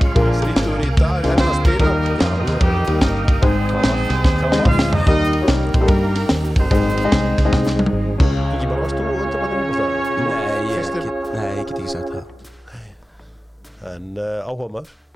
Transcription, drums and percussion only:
0.01 kick loud
0.01 ride bell medium
0.16 kick loud
0.16 ride bell medium
0.42 ride bell medium
0.56 snare loud
0.56 ride bell medium
0.83 ride bell medium
0.97 kick loud
0.97 ride bell medium
1.23 snare soft
1.23 ride bell medium
1.38 kick medium
1.38 snare loud
1.38 ride bell medium
1.65 kick loud
1.65 ride bell medium
1.80 kick loud
1.80 ride bell medium
2.06 ride bell medium
2.20 snare loud
2.20 ride bell medium
2.47 snare soft
2.47 ride bell medium
2.61 kick loud
2.61 ride bell medium
2.88 ride bell medium
3.02 kick medium
3.02 snare loud
3.02 ride bell medium
3.29 kick loud
3.29 ride bell medium
3.43 kick loud
3.43 ride bell medium
3.69 ride bell medium
3.84 snare loud
3.84 ride bell medium
4.10 snare soft
4.10 ride bell medium
4.25 kick loud
4.25 snare medium
4.52 snare medium
4.65 kick loud
4.65 mid tom medium
4.79 snare loud
4.93 floor tom loud
5.07 kick loud
5.07 ride bell medium
5.33 ride bell medium
5.48 kick medium
5.48 snare loud
5.48 ride bell medium
5.74 kick loud
5.74 ride bell medium
5.88 kick loud
5.88 ride bell medium
6.15 snare soft
6.15 ride bell medium
6.29 snare loud
6.29 ride bell medium
6.56 kick loud
6.56 ride bell medium
6.71 kick loud
6.71 ride bell medium
6.97 ride bell medium
7.12 kick loud
7.12 snare loud
7.12 ride bell medium
7.38 kick loud
7.38 snare soft
7.38 ride bell medium
7.53 kick loud
7.53 snare medium
7.66 snare medium
7.79 high tom medium
7.86 high tom medium
8.20 kick loud
8.20 crash loud

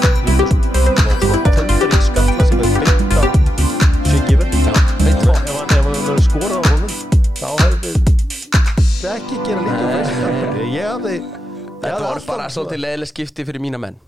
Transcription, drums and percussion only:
0.03 kick loud
0.03 clap loud
0.03 closed hi-hat medium
0.16 closed hi-hat soft
0.27 open hi-hat loud
0.27 low conga medium
0.39 closed hi-hat soft
0.51 kick loud
0.51 closed hi-hat medium
0.63 closed hi-hat soft
0.74 open hi-hat loud
0.86 closed hi-hat soft
0.98 kick loud
0.98 clap loud
0.98 closed hi-hat medium
1.10 clap soft
1.10 closed hi-hat soft
1.22 open hi-hat loud
1.22 low conga medium
1.34 closed hi-hat soft
1.45 kick loud
1.45 closed hi-hat medium
1.57 clap soft
1.57 closed hi-hat soft
1.69 open hi-hat loud
1.81 closed hi-hat soft
1.92 kick loud
1.92 clap loud
1.92 closed hi-hat medium
2.05 closed hi-hat soft
2.16 open hi-hat loud
2.28 closed hi-hat soft
2.40 kick loud
2.40 closed hi-hat medium
2.52 closed hi-hat soft
2.52 high conga medium
2.52 low conga medium
2.63 open hi-hat loud
2.75 closed hi-hat soft
2.87 kick loud
2.87 clap loud
2.87 closed hi-hat medium
2.99 closed hi-hat soft
2.99 low conga medium
3.11 open hi-hat loud
3.23 closed hi-hat soft
3.23 high conga medium
3.34 kick loud
3.34 closed hi-hat medium
3.46 closed hi-hat soft
3.58 open hi-hat loud
3.58 high conga medium
3.70 open hi-hat medium
3.81 kick loud
3.81 clap loud
3.81 closed hi-hat medium
3.94 closed hi-hat soft
4.05 open hi-hat loud
4.17 closed hi-hat soft
4.29 kick loud
4.29 closed hi-hat medium
4.41 closed hi-hat soft
4.52 open hi-hat loud
4.64 closed hi-hat soft
4.76 kick loud
4.76 clap loud
4.76 closed hi-hat medium
4.88 clap soft
4.88 closed hi-hat soft
5.00 open hi-hat loud
5.00 low conga loud
5.12 closed hi-hat soft
5.23 kick loud
5.23 closed hi-hat medium
5.35 clap soft
5.35 closed hi-hat soft
5.47 open hi-hat loud
5.59 closed hi-hat soft
5.70 kick loud
5.70 clap loud
5.70 closed hi-hat medium
5.83 closed hi-hat soft
5.94 open hi-hat loud
6.06 closed hi-hat soft
6.18 kick loud
6.18 closed hi-hat medium
6.30 closed hi-hat soft
6.41 open hi-hat loud
6.53 closed hi-hat soft
6.65 kick loud
6.65 clap loud
6.65 closed hi-hat medium
6.77 closed hi-hat soft
6.89 open hi-hat loud
7.01 closed hi-hat soft
7.12 kick loud
7.12 closed hi-hat medium
7.24 closed hi-hat soft
7.36 open hi-hat loud
7.48 open hi-hat medium
7.59 kick loud
7.59 clap loud
7.59 closed hi-hat medium
7.72 closed hi-hat soft
7.83 open hi-hat loud
7.95 kick medium
7.95 closed hi-hat soft
8.07 kick loud
8.07 closed hi-hat medium
8.19 closed hi-hat soft
8.30 open hi-hat loud
8.42 closed hi-hat soft
8.54 kick loud
8.54 clap loud
8.54 closed hi-hat medium
8.66 clap soft
8.66 closed hi-hat soft
8.77 kick loud
8.77 crash medium

